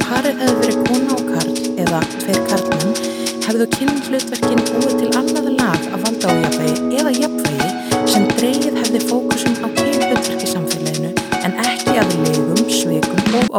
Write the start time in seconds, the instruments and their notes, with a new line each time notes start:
Already playing: tine electric piano B3 E4 G#4 D#5
0.01 cross-stick, cabasa
0.16 cross-stick, cabasa
0.24 cabasa
0.47 tine electric piano B3 D#4 G#4 A4 C#5, cabasa
0.62 cabasa
0.71 cabasa
0.86 cross-stick
0.94 cabasa
1.09 cabasa
1.17 cabasa
1.40 cabasa
1.55 cabasa
1.64 cabasa
1.87 cross-stick, cabasa
2.02 cross-stick, cabasa
2.10 cabasa
2.33 tine electric piano A#3 E4 F#4 C#5, cabasa
2.48 cabasa
2.57 cabasa
2.72 cross-stick
2.80 cabasa
2.95 cabasa
3.03 cabasa
3.26 cabasa
3.42 cabasa
3.50 cabasa
3.73 cross-stick, cabasa
3.88 cross-stick, cabasa
3.96 cabasa
4.19 cabasa
4.34 cabasa
4.42 tine electric piano B3 D#4 G#4 A4 C#5, cabasa
4.58 cross-stick
4.66 cabasa
4.81 cabasa
4.89 cabasa
5.12 cabasa
5.28 cabasa
5.36 cabasa
5.59 cross-stick, cabasa
5.74 cross-stick, cabasa
5.82 cabasa
6.05 cabasa
6.21 cabasa
6.29 tine electric piano B3 E4 G#4 D#5, violin section F#5, cabasa
6.44 cross-stick
6.52 cabasa
6.67 cabasa
6.75 cabasa
6.98 cabasa
7.14 cabasa
7.22 cabasa
7.45 cross-stick, cabasa
7.60 violin section F#5, cross-stick, cabasa
7.68 cabasa
7.91 tine electric piano B3 D#4 G#4 A4 C#5, violin section F#5, cabasa
8.07 cabasa
8.14 violin section F#5, cabasa
8.30 cross-stick
8.38 cabasa
8.53 cabasa
8.61 cabasa
8.85 cabasa
9.00 cabasa
9.08 cabasa
9.31 cross-stick, cabasa
9.46 cross-stick, cabasa
9.54 cabasa
9.77 tine electric piano A#3 E4 F#4 C#5, violin section E5, cabasa
9.93 cabasa
10.01 violin section F#5, cabasa
10.16 cross-stick
10.24 cabasa
10.39 cabasa
10.47 cabasa
10.71 cabasa
10.86 cabasa
10.94 cabasa
11.17 cross-stick, cabasa
11.32 violin section F#5, cross-stick, cabasa
11.40 cabasa
11.63 violin section F#5, cabasa
11.79 cabasa
11.87 tine electric piano B3 D#4 G#4 A4 C#5, violin section F#5, cabasa
12.02 cross-stick
12.10 cabasa
12.25 cabasa
12.33 cabasa
12.56 cabasa
12.72 cabasa
12.80 cabasa
13.03 cross-stick, cabasa
13.18 cross-stick, cabasa
13.26 snare
13.42 snare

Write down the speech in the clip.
parið hefði verið kona og karl eða tveir karlmenn hefðu kinn hlutverkin búið til annað lag að valda ójapvægi eða jafnvægi sem dreyið hefði fókusin á kinn hlutverki samfélaginu en ekki að legum, sveikum og